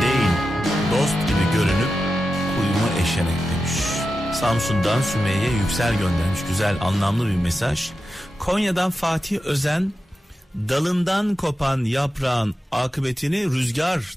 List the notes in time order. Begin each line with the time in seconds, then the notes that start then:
Already playing: C#1 C#2 G#2 C#3 G#4
0.23 C#1 C#2 G#2, open hi-hat
0.63 G#1 G#2 D#3 G#3, snare, open hi-hat
1.28 E1 E2 B2 E3 B4, kick, open hi-hat
1.69 F#1 F#2 C#3 F#3 C#5, kick, open hi-hat
2.33 open hi-hat
2.72 E1 E2 B2 E3, snare, open hi-hat
3.38 open hi-hat
3.78 C#1 C#2 G#2 C#3 E5, kick, open hi-hat
4.42 C#1 C#2 G#2 C#5, open hi-hat
4.82 G#1 G#2 D#3 G#3, snare, open hi-hat
5.47 E1 E2 B2 E3 B4, kick, open hi-hat
5.87 F#1 F#2 C#3 F#3 C#5, kick, open hi-hat
6.52 open hi-hat
6.92 E1 E2 B2 E3, snare, open hi-hat
7.57 open hi-hat
7.97 C#1 C#2 G#2 C#3, kick, open hi-hat
8.62 C#1 C#2 G#2, open hi-hat
9.02 G#1 G#2 D#3 G#3, snare, open hi-hat
9.67 E1 E2 B2 E3, kick, open hi-hat
10.08 F#1 F#2 C#3 F#3, kick, open hi-hat
10.73 open hi-hat
11.13 D#1 D#2 A#2 D#3, snare
11.79 mid tom
11.98 floor tom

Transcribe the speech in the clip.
değil dost gibi görünüp kuyumu eşene. demiş. Samsun'dan Sümeyye Yüksel göndermiş güzel anlamlı bir mesaj. Konya'dan Fatih Özen dalından kopan yaprağın akıbetini rüzgar